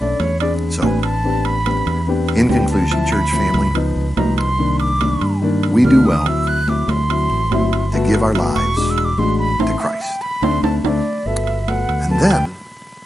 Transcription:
Already playing: fingered electric bass B1
0.00 grand piano C#4 D4 A4, flute D5
0.20 fingered electric bass E2, flute C#5, high conga, high timbale
0.40 grand piano C4 D4 G#4, flute D5, high conga, high timbale
0.62 high conga
0.82 fingered electric bass A1, grand piano C4 D4 B4, flute G#5, high conga, high timbale, low timbale
1.03 flute A5, high conga, high timbale
1.24 grand piano B3 C4 D4 G4, high conga
1.45 flute B5, high conga, high timbale
1.65 grand piano B3 C4 D4 G4, high conga, high timbale
1.87 fingered electric bass E2, high conga, high timbale
2.07 grand piano B3 C4 D4 G4, high conga
2.28 high conga, high timbale
2.49 fingered electric bass D2, grand piano B3 C4 D4 G4, flute G5, high conga, low timbale
2.71 flute A5
2.91 grand piano F3 C4 E4, high conga, high timbale
3.12 flute B5, high conga, high timbale
3.32 grand piano F3 C4 E4, high conga
3.54 fingered electric bass C#2, high conga, high timbale
3.75 grand piano F3 B3 D#4, high conga, high timbale
3.96 fingered electric bass C#2, high conga
4.17 fingered electric bass C2, grand piano F3 B3 D#4, flute A#5, high conga, high timbale, low timbale
4.38 flute C6, high conga, high timbale
4.58 grand piano D#3 A#3 D4, high conga
4.80 flute D6, high conga, high timbale
5.00 grand piano D#3 A#3 D4, high conga, high timbale
5.21 fingered electric bass G2, high conga, high timbale
5.42 grand piano D#3 A#3 D4, high conga
5.63 high conga, high timbale
5.84 fingered electric bass D2, grand piano D#3 A#3 D4, flute F6, high conga, low timbale
6.06 flute D#6
6.25 grand piano F#3 C4 E4, flute E6, high conga, high timbale
6.47 flute F#6, high conga, high timbale
6.67 grand piano F#3 C4 E4, flute D6, high conga
6.88 fingered electric bass D2, flute C6, high conga, high timbale
7.09 grand piano F#3 C4 E4, high timbale
7.30 fingered electric bass A1, high conga
7.51 fingered electric bass G1, grand piano F#3 C4 E4, high conga, high timbale, low timbale
7.72 high conga, high timbale
7.93 grand piano A3 B3 F#4, high conga
8.14 high conga, high timbale
8.34 grand piano A3 B3 F#4, high conga, high timbale
8.55 fingered electric bass E1, flute C#6, high conga, high timbale
8.77 grand piano G#3 D4 F#4, flute D6, high conga
8.90 flute E6
8.97 high conga, high timbale
9.05 flute D6
9.17 fingered electric bass A1, grand piano G#3 D4 F#4, flute C6, high conga
9.39 flute B5
9.59 fingered electric bass A1, grand piano A3 C4 E4, flute C6, high conga, high timbale
9.80 flute E5
10.01 flute G5
10.21 flute B5
10.42 fingered electric bass D2, grand piano A3 C4 D4, flute C6, high conga, high timbale
10.63 fingered electric bass D2, grand piano A3 C4 D4, flute A5, high conga, high timbale
10.84 fingered electric bass D2, grand piano A3 C4 D4, flute D5, high conga, high timbale
11.26 fingered electric bass G1, grand piano B3 F#4 A4, flute E5, high conga
11.47 high conga, high timbale
11.67 grand piano B3 F#4 A4, flute F#5, high conga, high timbale
11.88 fingered electric bass D2, high conga, high timbale
12.09 grand piano B3 F#4 A4, flute A5, high conga
12.30 flute G5, high conga, high timbale

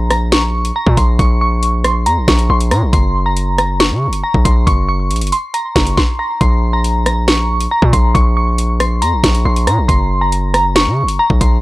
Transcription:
Already playing: 808-style bass A#1
0.10 synth bell A#5, cross-stick, closed hi-hat
0.32 synth bell C#6, snare, closed hi-hat
0.65 closed hi-hat
0.76 synth bell A#5
0.87 808-style bass A#2, kick
0.97 808-style bass A#1, synth bell C6, kick, closed hi-hat
1.19 808-style bass A#1, synth bell C#6, kick, closed hi-hat
1.41 synth bell C#6
1.63 closed hi-hat
1.84 synth bell C6, cross-stick, closed hi-hat
2.06 808-style bass F2, synth bell A#5, closed hi-hat
2.17 808-style bass A#1
2.28 808-style bass A#1, synth bell C#6, kick, snare, closed hi-hat
2.39 closed hi-hat
2.50 808-style bass A#1, synth bell C6
2.60 closed hi-hat
2.71 808-style bass A#2, synth bell A#5, cross-stick, closed hi-hat
2.82 808-style bass A#1
2.93 808-style bass F#1, synth bell C6, kick, closed hi-hat
3.26 synth bell A#5
3.37 closed hi-hat
3.58 synth bell A#5, cross-stick, closed hi-hat
3.80 synth bell C#6, snare, closed hi-hat
3.91 808-style bass C#3
4.07 808-style bass F#1
4.13 closed hi-hat
4.24 synth bell A#5
4.34 808-style bass A#1, kick
4.45 808-style bass A#1, synth bell C6, kick, closed hi-hat
4.67 808-style bass F#1, synth bell C#6, kick, closed hi-hat
4.89 synth bell C#6
5.10 808-style bass A#1, closed hi-hat
5.16 closed hi-hat
5.21 808-style bass F#1, closed hi-hat
5.27 closed hi-hat
5.32 synth bell C6, closed hi-hat
5.54 synth bell A#5, closed hi-hat
5.75 808-style bass F#1, synth bell C#6, kick, snare, closed hi-hat
5.87 closed hi-hat
5.97 synth bell C6, kick, snare
6.19 synth bell A#5
6.41 808-style bass A#1, synth bell C6, kick, closed hi-hat
6.73 synth bell A#5
6.84 closed hi-hat
7.06 synth bell A#5, cross-stick, closed hi-hat
7.28 synth bell C#6, snare, closed hi-hat
7.61 closed hi-hat
7.71 synth bell A#5
7.82 808-style bass A#2, kick
7.93 808-style bass A#1, synth bell C6, kick, closed hi-hat
8.15 808-style bass A#1, synth bell C#6, kick, closed hi-hat
8.37 synth bell C#6
8.58 closed hi-hat
8.80 synth bell C6, cross-stick, closed hi-hat
9.02 808-style bass F2, synth bell A#5, closed hi-hat
9.13 808-style bass A#1
9.24 808-style bass A#1, synth bell C#6, kick, snare, closed hi-hat
9.35 closed hi-hat
9.45 808-style bass A#1, synth bell C6
9.56 closed hi-hat
9.67 808-style bass A#2, synth bell A#5, cross-stick, closed hi-hat
9.78 808-style bass A#1
9.88 808-style bass F#1, synth bell C6, kick, closed hi-hat
10.21 synth bell A#5
10.32 closed hi-hat
10.54 synth bell A#5, cross-stick, closed hi-hat
10.76 synth bell C#6, snare, closed hi-hat
10.87 808-style bass C#3
11.03 808-style bass F#1
11.08 closed hi-hat
11.19 synth bell A#5
11.30 808-style bass A#1, kick
11.41 808-style bass A#1, synth bell C6, kick, closed hi-hat

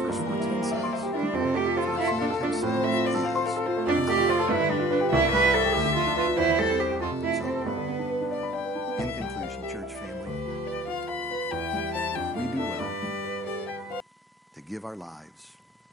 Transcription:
Already playing: grand piano F2 C3 A3 F4 A4 C5 F5 C6
0.08 grand piano G2, cello A#3, violin A#4
0.19 grand piano E3
0.29 grand piano G3
0.40 grand piano E4
0.51 grand piano C5
0.62 grand piano G4
0.71 violin D5, grand piano E5
0.83 grand piano C6
0.93 violin C5, grand piano E5
1.02 grand piano G4
1.13 cello D4, grand piano E4, violin A#4
1.23 grand piano G3
1.33 grand piano F2, cello C4, violin A4
1.45 grand piano C3
1.55 grand piano A3, cello G4
1.65 grand piano F4
1.77 cello F4, grand piano C5
1.87 grand piano A4
1.97 cello E4, grand piano F5
2.07 grand piano C6
2.19 cello D4, grand piano F5
2.30 grand piano A4
2.41 cello D4, grand piano F4
2.52 grand piano A3
2.63 grand piano A2, cello C4, violin C5
2.74 grand piano F3
2.83 grand piano A3, violin E5
2.94 grand piano F4
3.04 grand piano C5, violin D5
3.14 grand piano A4
3.25 violin C5, grand piano F5
3.35 grand piano C6
3.46 violin A4, grand piano F5
3.56 grand piano A4
3.66 grand piano F4, violin C5
3.77 grand piano A3
3.87 grand piano F2, cello D4, violin D5
3.98 grand piano C3
4.08 grand piano A3, cello G4
4.18 grand piano F4
4.29 cello F4, grand piano C5
4.39 grand piano A4
4.49 grand piano G2, cello E4, violin B4
4.60 grand piano D3
4.69 grand piano G3, cello D4
4.79 grand piano F4
4.91 cello D4, grand piano B4
5.01 grand piano G4
5.10 grand piano C2, cello E4, violin E5
5.23 grand piano G2
5.33 grand piano G3, cello B4
5.44 grand piano E4
5.53 cello A4, grand piano C5
5.65 grand piano G4
5.74 grand piano D2, cello G4
5.85 grand piano D3
5.96 grand piano F3, cello F4
6.06 grand piano D4
6.16 cello F4, grand piano B4
6.27 grand piano F4
6.37 grand piano E2, cello E4, violin C5
6.48 grand piano E3
6.59 grand piano G3, cello A4
6.70 grand piano C4
6.79 cello G4, grand piano C5
6.90 grand piano G4
7.00 grand piano F2, cello F4, violin A4
7.12 grand piano C3
7.22 grand piano A3, cello E4
7.32 grand piano E4
7.44 cello C4, grand piano C5
7.55 grand piano A4
7.66 grand piano G2, cello B3, violin B4
7.77 grand piano D3
7.88 grand piano B3
7.99 grand piano D4
8.10 grand piano B4
8.21 grand piano D4
8.31 grand piano D5, violin D5
8.43 grand piano B5
8.53 grand piano D5, violin G5
8.65 grand piano B4
8.75 grand piano D4
8.88 grand piano B3
8.98 grand piano C2, violin E5
9.20 grand piano G3, violin G5
9.41 grand piano C5, violin F5
9.62 cello E4, grand piano G4, violin E5
9.83 grand piano E5
9.95 violin D5
10.04 grand piano C5, violin C5
10.25 grand piano D2, cello G4, violin B4
10.46 grand piano F3
10.67 grand piano B4, violin D5
10.87 grand piano F4, cello F4, violin F5
11.09 grand piano F5, violin B5
11.31 grand piano B4
11.52 grand piano E2, cello E4, violin G5
11.73 grand piano G3
11.94 grand piano E4 C5, violin A5
12.15 grand piano F2, cello D4, violin G5
12.36 grand piano A3, violin F5
12.58 grand piano D4 A4, violin E5
12.79 grand piano G2, cello B4, violin D5
13.02 grand piano G3
13.24 grand piano B4
13.46 grand piano G4, cello A4, violin D5
13.68 cello B4, violin G5, grand piano G5
13.90 grand piano B4, cello C5, violin F5

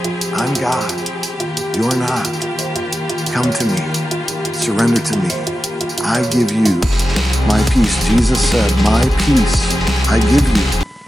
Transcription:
Already playing: string section F3 C4 G4 G#4
0.04 felt piano F4, closed hi-hat
0.21 felt piano G4, closed hi-hat, tambourine
0.38 felt piano F4, closed hi-hat
0.47 tambourine
0.55 felt piano F4, closed hi-hat, tambourine
0.72 felt piano C5, closed hi-hat
0.81 tambourine
0.89 felt piano F4, closed hi-hat, tambourine
0.98 tambourine
1.06 closed hi-hat
1.23 open hi-hat, tambourine
1.40 string section D#3 A#3 F4, felt piano F4, closed hi-hat
1.57 felt piano G4, closed hi-hat, tambourine
1.74 felt piano F4, closed hi-hat
1.82 tambourine
1.91 felt piano F4, closed hi-hat, tambourine
2.08 felt piano G4, closed hi-hat
2.16 tambourine
2.25 felt piano F4, closed hi-hat, tambourine
2.33 tambourine
2.42 felt piano F4, closed hi-hat
2.59 felt piano C5, open hi-hat, tambourine
2.76 felt piano F4, closed hi-hat
2.93 felt piano G4, closed hi-hat, tambourine
3.09 felt piano F4, closed hi-hat
3.18 tambourine
3.26 felt piano F4, closed hi-hat, tambourine
3.43 felt piano C#5, closed hi-hat
3.52 tambourine
3.60 felt piano F4, closed hi-hat, tambourine
3.69 tambourine
3.77 closed hi-hat
3.94 open hi-hat, tambourine
4.11 felt piano F4, closed hi-hat
4.28 felt piano G4, closed hi-hat, tambourine
4.45 felt piano F4, closed hi-hat
4.53 tambourine
4.62 felt piano F4, closed hi-hat, tambourine
4.79 felt piano G4, closed hi-hat
4.87 tambourine
4.96 felt piano F4, closed hi-hat, tambourine
5.04 tambourine
5.13 felt piano F4, closed hi-hat
5.30 felt piano C5, open hi-hat, tambourine
5.47 felt piano F4, closed hi-hat
5.64 felt piano G4, closed hi-hat, tambourine
5.81 felt piano F4, closed hi-hat
5.89 tambourine
5.98 felt piano F4, closed hi-hat, tambourine
6.15 felt piano C#5, closed hi-hat
6.23 tambourine
6.32 felt piano G4, closed hi-hat, tambourine
6.40 tambourine
6.49 closed hi-hat
6.65 felt piano F4, open hi-hat, tambourine
6.82 detuned saw bass F1, string section F3 C4 G4 G#4, kick, closed hi-hat, ride, crash
6.91 snare
6.99 snare, closed hi-hat, ride, tambourine
7.08 snare
7.16 detuned saw bass C2, snare, closed hi-hat, ride
7.25 snare, tambourine
7.33 closed hi-hat, ride, tambourine
7.50 closed hi-hat, open hi-hat
7.59 tambourine
7.67 kick, closed hi-hat, ride, tambourine
7.76 tambourine
7.84 snare, closed hi-hat, ride
7.92 snare
8.01 detuned saw bass D#1, open hi-hat, ride, tambourine
8.10 snare
8.18 kick, closed hi-hat, ride
8.35 closed hi-hat, ride, tambourine
8.43 snare
8.52 detuned saw bass C2, snare, closed hi-hat, ride
8.60 tambourine
8.69 closed hi-hat, ride, tambourine
8.77 snare
8.86 closed hi-hat, ride
8.94 snare, tambourine
9.03 kick, closed hi-hat, ride, tambourine
9.11 detuned saw bass B1, tambourine
9.20 snare, closed hi-hat, ride
9.28 snare
9.37 detuned saw bass F1, snare, open hi-hat, ride, tambourine
9.54 detuned saw bass F1, kick, closed hi-hat, ride
9.61 snare
9.70 snare, closed hi-hat, ride, tambourine
9.79 snare
9.87 detuned saw bass C2, snare, closed hi-hat, ride
9.96 snare, tambourine
10.04 closed hi-hat, tambourine
10.21 closed hi-hat, open hi-hat
10.30 tambourine
10.38 kick, closed hi-hat, ride, tambourine
10.47 tambourine
10.55 snare, closed hi-hat, ride
10.64 snare
10.72 detuned saw bass D#1, open hi-hat, ride, tambourine

